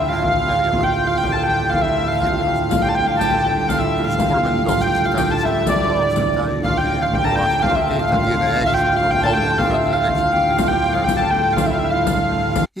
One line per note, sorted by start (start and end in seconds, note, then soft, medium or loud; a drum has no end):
0.00 2.69 D2 medium
0.00 2.69 A2 medium
0.00 2.21 D4 medium
0.00 0.16 E4 medium
0.00 0.83 G4 medium
0.00 1.35 A4 medium
0.09 0.21 F4 medium
0.09 0.22 F5 medium
0.09 0.21 F5 medium
0.22 0.73 F4 medium
0.22 0.68 F5 medium
0.22 0.72 F5 medium
0.22 frame drum medium
0.48 frame drum medium
0.71 1.08 F4 medium
0.71 0.77 F5 medium
0.71 0.83 F5 medium
0.71 frame drum medium
0.83 1.20 G4 medium
0.83 1.07 G5 medium
0.83 0.90 G5 medium
0.98 frame drum soft
1.07 1.71 F4 medium
1.07 1.21 F5 medium
1.07 1.20 F5 medium
1.18 1.46 G4 medium
1.18 1.32 G5 medium
1.18 1.35 G5 medium
1.23 frame drum medium
1.32 3.33 A4 medium
1.32 1.45 A5 medium
1.32 1.46 A5 medium
1.43 2.46 G4 medium
1.43 1.70 G5 medium
1.43 1.73 G5 medium
1.48 frame drum medium
1.70 1.90 F4 medium
1.70 1.83 F5 medium
1.70 1.85 F5 medium
1.70 frame drum medium
1.82 2.15 E4 medium
1.82 2.07 E5 medium
1.82 2.23 E5 medium
2.07 2.22 F4 medium
2.07 2.18 F5 medium
2.18 2.72 F4 medium
2.18 2.70 F5 medium
2.18 2.47 F5 medium
2.18 frame drum medium
2.47 2.84 G4 medium
2.47 frame drum medium
2.69 6.61 D2 medium
2.69 6.61 A2 medium
2.69 3.07 F4 medium
2.69 2.97 F5 medium
2.69 2.82 F5 medium
2.69 riq medium
2.69 frame drum medium
2.82 2.97 G4 medium
2.82 2.89 G5 medium
2.89 2.95 A5 medium
2.95 3.21 G4 medium
2.95 3.07 G5 medium
2.95 3.19 G5 medium
2.95 frame drum soft
3.07 3.71 F4 medium
3.07 3.19 F5 medium
3.17 3.43 G5 medium
3.17 3.42 G5 medium
3.17 3.30 A5 medium
3.17 frame drum medium
3.21 3.47 G4 medium
3.21 riq medium
3.30 5.31 A4 medium
3.30 3.42 A5 medium
3.43 3.69 G5 medium
3.43 frame drum medium
3.48 4.43 G4 medium
3.68 3.90 F4 medium
3.68 3.82 F5 medium
3.68 3.81 F5 medium
3.68 riq medium
3.68 frame drum medium
3.79 4.05 E5 medium
3.79 4.06 E5 medium
3.84 4.14 E4 medium
3.94 frame drum soft
4.04 4.20 F4 medium
4.04 4.18 F5 medium
4.04 4.17 F5 medium
4.18 4.68 F4 medium
4.18 4.67 F5 medium
4.18 4.64 F5 medium
4.18 riq medium
4.18 frame drum medium
4.43 4.81 G4 medium
4.43 frame drum medium
4.67 5.06 F4 medium
4.67 5.02 F5 medium
4.67 4.81 F5 medium
4.67 riq medium
4.67 frame drum medium
4.81 5.20 G4 medium
4.81 5.05 G5 medium
4.93 frame drum soft
5.05 5.51 F4 medium
5.05 5.18 F5 medium
5.18 7.15 G4 medium
5.18 5.32 G5 medium
5.18 5.31 G5 medium
5.18 riq medium
5.18 frame drum medium
5.30 7.24 A4 medium
5.30 5.45 A5 medium
5.43 6.73 E4 medium
5.43 5.69 E5 medium
5.43 5.68 E5 medium
5.66 9.43 D4 medium
5.66 6.41 D5 medium
5.66 6.37 D5 medium
5.66 riq medium
5.66 frame drum medium
6.16 riq medium
6.16 frame drum medium
6.40 frame drum medium
6.63 10.58 D2 medium
6.63 10.57 A2 medium
6.63 6.77 F5 medium
6.63 6.70 F5 medium
6.63 frame drum medium
6.67 7.03 F4 medium
6.77 7.03 G5 medium
6.77 7.02 G5 medium
6.89 frame drum soft
7.01 7.64 F4 medium
7.01 7.16 F5 medium
7.01 7.15 F5 medium
7.13 7.38 G4 medium
7.13 7.37 G5 medium
7.13 7.25 G5 medium
7.13 frame drum medium
7.24 9.25 A4 medium
7.24 7.38 A5 medium
7.24 7.27 A#5 medium
7.35 7.58 G4 medium
7.35 7.60 G5 loud
7.35 7.61 G5 medium
7.35 frame drum medium
7.58 8.77 G4 medium
7.58 7.68 F5 medium
7.58 7.75 F5 loud
7.58 7.63 G5 medium
7.63 8.01 F4 medium
7.63 frame drum medium
7.74 7.99 E5 medium
7.74 8.00 E5 medium
7.88 frame drum soft
7.98 8.15 F4 medium
7.98 8.09 F5 medium
7.98 8.13 F5 medium
8.09 8.57 F5 medium
8.09 8.61 F5 medium
8.09 frame drum medium
8.15 8.63 F4 medium
8.37 frame drum medium
8.60 8.70 F4 medium
8.60 8.65 F5 medium
8.60 8.66 F5 loud
8.60 frame drum medium
8.66 8.69 E5 medium
8.66 9.07 F5 medium
8.66 8.74 F5 loud
8.71 8.98 F4 medium
8.71 8.99 G5 medium
8.78 9.12 G4 medium
8.86 frame drum soft
8.96 9.58 F4 medium
8.96 9.11 F5 medium
9.10 9.35 G4 medium
9.10 9.23 G5 medium
9.10 9.24 G5 medium
9.10 frame drum medium
9.22 11.19 A4 medium
9.22 9.58 A5 medium
9.22 9.36 A5 medium
9.33 10.35 G4 medium
9.33 9.58 G5 medium
9.58 10.08 F4 medium
9.58 9.71 F5 loud
9.58 9.94 F5 medium
9.58 frame drum medium
9.71 9.95 E5 medium
9.93 10.06 F5 medium
9.93 10.02 F5 medium
10.06 10.58 F4 medium
10.06 10.56 F5 medium
10.06 10.34 F5 medium
10.06 frame drum medium
10.32 10.71 G4 medium
10.32 10.59 G5 medium
10.32 frame drum medium
10.56 12.66 D2 medium
10.56 12.66 A2 medium
10.56 11.56 F4 medium
10.56 10.69 F5 medium
10.56 10.94 F5 medium
10.56 riq medium
10.56 frame drum medium
10.68 11.07 G4 medium
10.68 10.94 G5 medium
10.83 frame drum soft
10.93 11.06 F5 medium
10.93 11.07 F5 medium
11.04 11.31 G4 medium
11.04 11.18 G5 medium
11.04 11.58 G5 medium
11.04 frame drum medium
11.09 riq medium
11.17 12.66 A4 medium
11.17 11.31 A5 medium
11.30 12.66 G4 medium
11.30 11.56 G5 medium
11.53 11.75 F4 medium
11.53 11.67 F5 medium
11.53 frame drum medium
11.57 11.71 F5 medium
11.57 riq medium
11.66 11.81 E4 medium
11.66 11.73 E5 medium
11.66 11.81 E5 medium
11.73 11.80 F5 medium
11.79 12.00 E4 medium
11.79 11.93 E5 medium
11.79 11.96 E5 medium
11.79 frame drum soft
11.90 12.07 F4 medium
11.90 12.03 F5 medium
11.90 12.04 F5 medium
12.03 12.56 F4 medium
12.03 12.53 F5 medium
12.03 12.51 F5 medium
12.03 riq medium
12.03 frame drum medium
12.31 frame drum medium
12.53 12.66 F4 medium
12.53 12.66 F5 medium
12.53 riq medium
12.53 frame drum medium